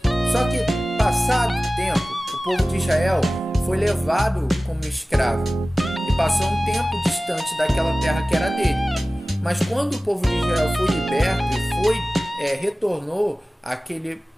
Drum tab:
HH |xxxxxxxx|xxxxxxxx|xxxxxxxx|xxxxxxxx|
SD |--o---o-|--o---o-|--o---o-|--o---o-|
BD |o--o----|o--o----|o--o----|o--o----|

HH |xxxxxxxx|
SD |--o---o-|
BD |o--o----|